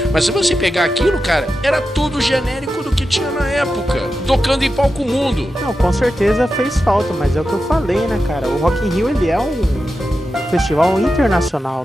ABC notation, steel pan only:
X:1
M:4/4
L:1/8
Q:"Swing 16ths" 1/4=125
K:Bb
V:1 name="Steel pan"
z3 d =B2 d c- | c B2 A2 G2 F | c2 B2 z3 d | B2 e d2 c2 B- |
B c2 B =B2 d2 | z3 f g f e d |]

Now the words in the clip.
Mas se você pegar aquilo, cara, era tudo genérico do que tinha na época. Tocando em palco mundo. Não, com certeza fez falta, mas é o que eu falei, né, cara? O Rock in Rio, ele é um, um festival internacional.